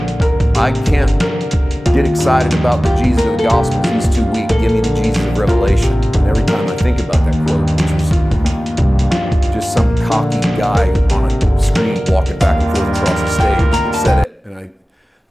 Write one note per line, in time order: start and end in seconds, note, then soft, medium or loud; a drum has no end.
0.00 0.37 A#1 loud
0.00 0.86 D3 medium
0.00 0.87 A#3 medium
0.08 closed hi-hat soft
0.20 1.19 A#4 medium
0.20 kick loud
0.20 closed hi-hat medium
0.40 0.77 A1 medium
0.40 kick medium
0.40 closed hi-hat soft
0.55 1.87 C3 medium
0.55 closed hi-hat medium
0.75 closed hi-hat soft
0.86 1.13 G1 medium
0.86 1.86 D3 medium
0.86 kick medium
0.86 closed hi-hat medium
1.08 closed hi-hat medium
1.20 1.86 A#4 medium
1.20 snare loud
1.20 closed hi-hat medium
1.41 closed hi-hat soft
1.51 kick medium
1.51 closed hi-hat medium
1.71 closed hi-hat medium
1.86 3.16 D#2 medium
1.86 3.01 D#2 loud
1.86 2.48 F4 medium
1.86 kick loud
1.86 closed hi-hat loud
2.05 closed hi-hat soft
2.19 3.49 G2 medium
2.19 closed hi-hat medium
2.40 closed hi-hat medium
2.51 snare loud
2.51 closed hi-hat medium
2.72 closed hi-hat soft
2.84 3.82 F4 medium
2.84 3.03 G4 medium
2.84 kick loud
2.84 closed hi-hat medium
3.04 3.15 D2 medium
3.04 kick medium
3.04 closed hi-hat soft
3.17 4.49 D#2 medium
3.17 3.35 A#4 medium
3.17 closed hi-hat loud
3.39 3.50 A4 medium
3.39 closed hi-hat soft
3.50 3.77 C2 medium
3.50 4.50 G2 medium
3.50 4.47 G4 medium
3.50 kick loud
3.50 closed hi-hat medium
3.71 closed hi-hat medium
3.84 4.50 F4 loud
3.84 snare loud
3.84 closed hi-hat medium
4.04 kick loud
4.04 closed hi-hat soft
4.15 closed hi-hat medium
4.34 closed hi-hat medium
4.49 5.65 A#1 loud
4.49 6.14 A#3 medium
4.49 5.45 A4 medium
4.49 kick loud
4.49 closed hi-hat loud
4.69 closed hi-hat soft
4.83 6.13 D3 medium
4.83 closed hi-hat medium
5.04 closed hi-hat medium
5.14 snare loud
5.14 closed hi-hat medium
5.35 closed hi-hat soft
5.47 5.98 F4 medium
5.47 6.47 A#4 medium
5.47 kick loud
5.47 closed hi-hat medium
5.68 6.04 A1 medium
5.68 kick medium
5.68 closed hi-hat soft
5.82 7.14 C3 medium
5.82 closed hi-hat loud
6.03 closed hi-hat soft
6.13 6.40 G1 medium
6.13 7.14 D3 medium
6.13 kick medium
6.13 closed hi-hat medium
6.35 closed hi-hat medium
6.48 7.14 A#4 loud
6.48 snare loud
6.48 closed hi-hat medium
6.68 closed hi-hat soft
6.78 kick medium
6.78 closed hi-hat medium
6.98 closed hi-hat medium
7.13 8.43 D#2 medium
7.13 8.28 D#2 loud
7.13 kick loud
7.13 closed hi-hat loud
7.33 closed hi-hat soft
7.46 8.76 G2 medium
7.46 closed hi-hat medium
7.68 closed hi-hat medium
7.78 snare loud
7.78 closed hi-hat medium
7.99 closed hi-hat soft
8.11 9.09 F4 medium
8.11 kick loud
8.11 closed hi-hat medium
8.31 8.42 D2 medium
8.31 kick medium
8.31 closed hi-hat soft
8.45 9.77 D#2 medium
8.45 closed hi-hat loud
8.66 closed hi-hat soft
8.77 9.04 C2 medium
8.77 9.77 G2 medium
8.77 kick medium
8.77 closed hi-hat medium
8.99 closed hi-hat medium
9.11 9.77 F4 loud
9.11 snare loud
9.11 closed hi-hat medium
9.32 kick loud
9.32 closed hi-hat soft
9.42 closed hi-hat medium
9.62 closed hi-hat medium
9.77 10.92 A#1 loud
9.77 11.42 A#3 medium
9.77 kick loud
9.77 closed hi-hat loud
9.97 closed hi-hat soft
10.10 11.41 D3 medium
10.10 closed hi-hat medium
10.32 closed hi-hat medium
10.42 snare loud
10.42 closed hi-hat medium
10.63 closed hi-hat soft
10.75 11.74 A#4 medium
10.75 kick loud
10.75 closed hi-hat medium
10.95 11.32 A1 medium
10.95 kick medium
10.95 closed hi-hat soft
11.10 12.42 C3 medium
11.10 closed hi-hat medium
11.30 closed hi-hat soft
11.41 11.68 G1 medium
11.41 12.41 D3 medium
11.41 kick loud
11.41 closed hi-hat medium
11.63 closed hi-hat medium
11.75 12.41 A#4 loud
11.75 snare loud
11.75 closed hi-hat medium
11.96 closed hi-hat soft
12.06 kick medium
12.06 closed hi-hat medium
12.26 closed hi-hat medium
12.41 13.71 D#2 medium
12.41 13.56 D#2 loud
12.41 14.24 D#3 medium
12.41 14.24 G3 medium
12.41 14.24 D4 medium
12.41 14.24 F4 medium
12.41 14.24 A#4 loud
12.41 13.03 F5 loud
12.41 kick loud
12.41 closed hi-hat loud
12.41 shaker medium
12.60 closed hi-hat soft
12.73 14.04 G2 medium
12.73 closed hi-hat medium
12.73 shaker medium
12.94 closed hi-hat medium
12.94 shaker medium
13.06 snare loud
13.06 closed hi-hat medium
13.06 shaker medium
13.27 closed hi-hat soft
13.39 14.24 F4 medium
13.39 13.58 G5 medium
13.39 kick loud
13.39 closed hi-hat medium
13.39 shaker soft
13.59 13.70 D2 medium
13.59 kick loud
13.59 closed hi-hat medium
13.72 14.24 D#2 medium
13.72 13.91 A#5 medium
13.72 closed hi-hat loud
13.72 shaker medium
13.94 14.05 A5 medium
13.94 closed hi-hat soft
14.05 14.24 C2 medium
14.05 14.24 G2 medium
14.05 14.24 G5 medium
14.05 kick loud
14.05 closed hi-hat medium
14.05 shaker medium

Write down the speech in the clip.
I can't get excited about the Jesus of the Gospels. He's too weak. Give me the Jesus of Revelation. And every time I think about that quote, which was just some cocky guy on a screen walking back and forth across a stage that said it, and I